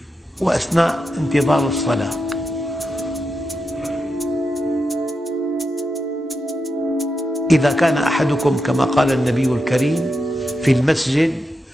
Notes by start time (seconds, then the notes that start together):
0.35 C#4 E4 A4 E5, shaker
0.72 shaker
0.89 shaker
1.06 shaker
1.41 shaker
1.59 shaker
1.76 shaker
2.12 shaker
2.29 shaker
2.46 shaker
2.81 shaker
2.98 shaker
3.15 D4 F4, shaker
3.50 shaker
3.68 shaker
3.85 shaker
4.21 shaker
4.56 shaker
4.91 shaker
5.08 shaker
5.26 shaker
5.60 shaker
5.78 shaker
5.95 C#4 E4, shaker
6.31 shaker
6.48 shaker
6.65 shaker
7.00 shaker
7.18 shaker
7.35 shaker
7.70 shaker
7.88 shaker
8.05 shaker
8.40 shaker
8.58 shaker
8.74 B3 F#4 D5, shaker
9.09 shaker
9.26 shaker
9.44 shaker
9.78 shaker
9.96 shaker
10.13 shaker
10.48 shaker
10.66 shaker